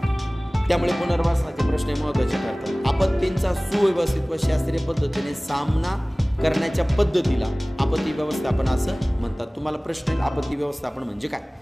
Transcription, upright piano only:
0.00 0.57 B2 medium
0.00 0.57 C3 loud
0.00 0.57 G3 medium
0.00 0.57 D4 medium
0.00 0.57 E4 loud
0.73 1.54 C3 loud
0.73 1.54 G3 medium
0.73 1.54 B3 medium
0.73 1.54 D4 medium
0.73 1.54 E4 loud
1.59 2.10 G2 medium
1.59 2.10 G3 medium
1.59 2.10 A3 loud
1.59 2.10 C4 medium
1.59 2.10 F4 loud
2.14 2.62 G2 medium
2.14 2.62 G3 medium
2.14 2.62 A3 medium
2.14 2.63 C4 medium
2.14 2.63 F4 loud
2.66 2.99 G2 loud
2.66 2.99 G3 medium
2.66 2.99 A3 medium
2.66 2.99 C4 medium
2.66 2.99 F4 loud
3.01 4.00 G2 medium
3.01 4.00 G3 medium
3.01 4.00 A3 medium
3.01 4.00 C4 medium
3.01 4.00 F4 loud
4.42 6.21 C3 loud
4.42 6.21 G3 medium
4.42 6.22 B3 medium
4.42 6.22 D4 medium
4.42 6.22 E4 loud
6.38 7.19 C3 loud
6.38 7.19 G3 loud
6.38 7.19 B3 medium
6.38 7.19 D4 medium
6.38 7.19 E4 loud
7.25 7.75 G2 loud
7.25 7.75 G3 medium
7.25 7.75 A3 loud
7.25 7.75 C4 medium
7.25 7.75 F4 loud
7.79 8.27 G2 loud
7.79 8.27 G3 medium
7.79 8.27 A3 medium
7.79 8.27 C4 medium
7.79 8.27 F4 loud
8.31 8.64 G2 loud
8.31 8.64 G3 medium
8.31 8.64 A3 medium
8.31 8.64 C4 medium
8.31 8.64 F4 loud
8.66 9.37 G2 medium
8.66 9.37 G3 medium
8.66 9.37 A3 medium
8.66 9.37 C4 medium
8.66 9.37 F4 loud
10.07 10.53 B2 medium
10.07 10.53 C3 loud
10.07 10.53 G3 medium
10.07 10.53 D4 medium
10.07 10.53 E4 loud

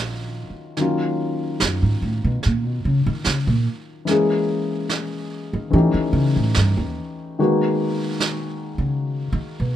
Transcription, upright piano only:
0.00 0.75 D#3 soft
0.00 0.76 F#3 soft
0.00 0.77 C#4 soft
0.00 0.78 F4 medium
0.77 4.08 D#3 soft
0.77 4.09 F#3 soft
0.77 4.06 A#3 soft
0.77 4.07 C#4 soft
0.81 4.11 F4 soft
4.05 5.69 E3 soft
4.05 5.73 G#3 soft
4.05 5.73 A#3 soft
4.05 5.72 C#4 soft
4.11 5.75 G#4 soft
5.70 7.37 E3 soft
5.70 7.37 A3 soft
5.70 7.38 C#4 soft
5.70 7.38 D#4 soft
5.75 7.39 G4 soft
7.39 9.75 D#3 soft
7.39 9.75 G#3 soft
7.39 9.75 A#3 soft
7.39 9.75 B3 soft
7.39 9.75 F#4 soft

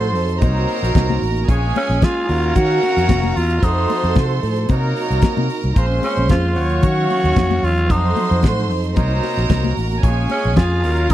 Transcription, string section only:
0.00 0.41 F3 medium
0.00 0.39 F#3 medium
0.00 0.39 D#4 medium
0.00 0.41 A4 medium
0.40 1.47 C3 medium
0.40 2.27 A#3 medium
0.40 1.47 D#4 medium
0.40 1.47 F#4 medium
1.48 2.28 G#3 medium
1.48 2.28 C#4 medium
2.29 3.61 D#3 medium
2.29 3.61 C#4 medium
2.29 3.61 F#4 loud
2.29 3.61 F5 medium
3.61 4.68 F3 medium
3.61 4.67 D#4 medium
3.61 4.67 F#4 medium
3.61 4.68 A4 medium
4.68 5.75 C3 medium
4.68 5.74 A#3 medium
4.68 5.75 D#4 medium
4.68 5.75 F#4 medium
5.75 6.55 G#3 medium
5.75 6.55 A#3 medium
5.75 6.54 C#4 medium
6.55 7.88 D#3 medium
6.55 8.93 F#3 loud
6.55 7.88 C#4 medium
6.55 7.88 F5 medium
7.89 8.95 F3 medium
7.89 10.01 D#4 medium
7.89 8.95 A4 medium
8.95 10.02 C3 medium
8.95 10.81 A#3 medium
8.95 10.02 F#4 medium
10.02 10.82 G#3 medium
10.02 10.81 C#4 loud
10.82 11.13 D#3 medium
10.82 11.13 F#3 medium
10.82 11.13 C#4 medium
10.82 11.13 F5 medium

